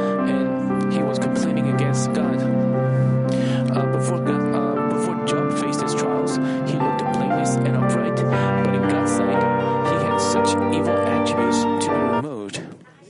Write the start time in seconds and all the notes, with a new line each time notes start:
Already playing: A#2 G3 A#3 C4 D4 F4 D5 E5 F5 G5 A5
0.19 C3 A#3 C4 E4
0.70 G4
0.95 C3
1.21 C4
1.72 C3 G4
2.23 C4
2.74 G4
3.24 C4
3.75 C3 G4
4.26 D3 A3 C4 D4 F4
4.76 A4
5.03 D3
5.28 D4
5.79 D3 A4
6.29 C3 G3 A#3 C4
6.80 G2 G4 A5
7.06 G5
7.30 A#2 C4 F5
7.82 F2 G4 D5
8.32 G2 G3 A#3 D4 G4
8.58 G4
8.83 A#3 D4
9.09 G2 G4
9.34 G3 A#4
9.60 A#4
9.85 G2 G4 D5
10.11 A#4
10.36 G2 A#4 A5
10.62 G4
10.87 A#3 D5
11.12 G4
11.38 G3 A#4
11.63 A#4
11.88 E2 G4 D5
12.13 A#4